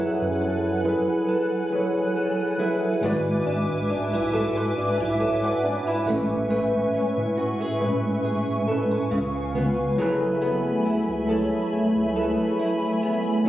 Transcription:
0.00 0.83 F#3 loud
0.00 3.03 F#3 medium
0.00 0.85 E4 loud
0.00 2.59 E4 medium
0.00 0.86 G#4 loud
0.00 0.40 A4 medium
0.00 0.87 A4 loud
0.00 0.85 B4 medium
0.00 0.88 B4 medium
0.00 9.94 B4 medium
0.00 1.76 C#5 loud
0.00 2.99 F#5 medium
0.00 9.08 G#5 medium
0.00 2.99 F#6 medium
0.22 0.96 F#2 loud
0.42 1.27 A4 medium
0.83 1.42 F#3 medium
0.83 1.43 E4 medium
0.83 1.44 G#4 medium
0.83 1.44 A4 medium
0.83 1.72 B4 medium
0.88 1.45 B4 loud
1.29 2.14 A4 medium
1.70 2.29 F#3 medium
1.70 2.30 E4 medium
1.70 2.31 G#4 medium
1.70 2.31 A4 medium
1.70 3.03 B4 medium
1.76 2.32 C#5 medium
2.16 3.12 A4 medium
2.57 2.88 F#3 medium
2.57 2.89 E4 medium
2.57 3.46 E4 medium
2.57 2.89 G#4 medium
2.57 2.90 A4 medium
2.62 2.90 B4 medium
3.01 3.77 G#1 loud
3.01 3.87 G#2 loud
3.01 3.88 G#3 loud
3.01 6.07 G#3 medium
3.01 3.89 F#4 loud
3.01 4.33 B4 medium
3.01 6.04 E5 medium
3.01 6.04 D6 medium
3.06 3.90 D5 loud
3.46 3.88 D4 medium
3.90 3.99 B1 soft
3.90 4.13 D4 medium
4.13 4.50 B1 medium
4.13 4.76 E4 medium
4.31 4.90 G#2 medium
4.31 4.91 G#3 medium
4.31 4.92 F#4 medium
4.31 4.57 A4 medium
4.36 4.93 E5 loud
4.57 5.19 B4 medium
4.77 4.86 B1 soft
4.77 5.00 D4 medium
5.00 5.37 B1 medium
5.00 5.63 E4 medium
5.20 5.43 A4 medium
5.20 5.43 C#5 medium
5.20 5.43 E5 medium
5.43 6.16 B4 medium
5.43 5.63 D5 medium
5.43 5.63 F#5 medium
5.63 5.87 D4 medium
5.63 5.87 E5 medium
5.63 5.86 G#5 medium
5.87 6.16 E4 medium
5.87 6.29 G#5 medium
5.87 6.29 B5 medium
6.06 6.81 A1 medium
6.06 7.46 A2 medium
6.06 7.47 G#3 medium
6.06 6.49 A3 medium
6.06 7.48 C#4 medium
6.06 9.08 E5 medium
6.06 9.94 C#6 medium
6.10 7.49 B4 loud
6.50 9.21 A3 medium
6.50 7.80 B4 medium
6.94 7.03 A2 soft
6.94 9.54 C#4 medium
7.18 7.92 A2 medium
7.37 7.61 F#4 medium
7.61 8.23 G#4 medium
7.79 8.38 A2 medium
7.79 8.39 G#3 medium
7.79 8.40 C#4 medium
7.79 8.67 B4 medium
7.84 8.41 B4 loud
8.24 10.01 G#4 medium
8.66 9.11 A2 medium
8.66 9.11 G#3 medium
8.66 9.12 C#4 medium
8.66 8.91 A4 medium
8.71 9.13 B4 medium
8.91 9.21 B4 medium
9.11 9.85 C#2 loud
9.11 10.08 C#3 medium
9.11 9.97 F5 medium
9.11 13.49 G#5 medium
9.53 9.84 C#3 medium
9.53 9.85 G#3 medium
9.53 10.41 B3 medium
9.53 9.85 F4 medium
9.58 9.86 B4 medium
9.97 10.72 F#1 loud
9.97 10.83 F#3 loud
9.97 13.45 F#3 medium
9.97 13.49 A3 medium
9.97 10.84 E4 loud
9.97 10.84 G#4 loud
9.97 11.28 A4 medium
9.97 10.85 A4 loud
9.97 13.49 E5 medium
9.97 13.49 B5 medium
10.02 10.85 B4 loud
10.42 13.02 B3 medium
10.85 10.95 C#2 soft
10.85 11.72 E4 medium
11.09 11.46 C#2 medium
11.27 11.86 F#3 medium
11.27 11.87 E4 medium
11.27 11.87 G#4 medium
11.27 12.15 A4 medium
11.27 11.88 A4 medium
11.32 11.88 C#5 loud
11.72 11.82 C#2 soft
11.72 12.59 E4 medium
11.96 12.33 C#2 loud
12.14 13.00 F#3 medium
12.14 13.01 E4 medium
12.14 13.02 G#4 medium
12.14 13.46 A4 medium
12.14 13.02 A4 medium
12.19 13.03 B4 medium
12.59 13.49 E4 medium
13.03 13.49 B3 medium
13.45 13.49 F#3 loud
13.45 13.49 E4 loud

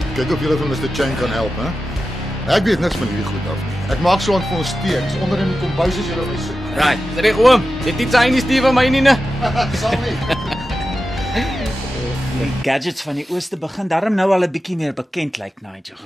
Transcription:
0.00 0.95 C1 loud
0.00 0.98 C2 loud
0.00 0.96 D#4 medium
0.00 kick loud
0.00 crash medium
0.98 1.92 C#1 loud
0.98 1.95 C#2 loud
0.98 snare loud
0.98 crash medium
1.95 2.41 C1 medium
1.95 2.43 C2 loud
1.95 kick loud
1.95 crash medium
2.45 2.90 C1 medium
2.45 2.84 C2 medium
2.93 3.87 G1 loud
2.93 3.89 G2 loud
2.93 snare loud
2.93 crash medium
3.90 4.84 C1 medium
3.90 4.86 C2 loud
3.90 kick loud
3.90 crash medium
4.41 4.64 G5 loud
4.66 4.88 F5 loud
4.88 5.81 C#1 loud
4.88 5.84 C#2 loud
4.88 5.12 D#5 medium
4.88 snare loud
4.88 crash medium
5.14 5.37 C5 loud
5.38 5.61 A#4 loud
5.62 5.85 G4 medium
5.85 6.30 C1 medium
5.85 6.32 C2 loud
5.85 6.10 F4 loud
5.85 kick loud
5.85 crash medium
6.12 6.35 F4 loud
6.33 6.79 C1 medium
6.33 6.73 C2 medium
6.33 6.82 D#4 loud
6.83 7.76 F#1 medium
6.83 7.78 F#2 loud
6.83 8.73 D#4 loud
6.83 snare loud
6.83 crash medium
7.79 8.73 C1 loud
7.79 8.75 C2 loud
7.79 snare medium
8.06 snare medium
8.31 snare medium
8.55 snare medium
8.77 9.70 C#1 medium
8.77 9.73 C#2 loud
8.77 high tom medium
9.01 high tom medium
9.25 high tom medium
9.48 mid tom medium
9.72 10.19 C1 medium
9.72 10.21 C2 loud
9.72 mid tom medium
9.97 mid tom medium
10.21 10.67 C1 medium
10.21 10.61 C2 medium
10.21 10.46 C6 loud
10.21 mid tom loud
10.46 10.70 A#5 medium
10.46 mid tom medium
10.70 11.63 F#1 medium
10.70 11.65 F#2 loud
10.70 10.94 G5 medium
10.70 mid tom loud
10.94 11.18 F5 medium
10.94 floor tom medium
11.18 11.65 G5 loud
11.18 floor tom loud
11.42 floor tom loud
11.66 12.59 C1 loud
11.66 12.62 C2 loud
11.66 kick loud
11.66 crash loud
12.15 open hi-hat medium

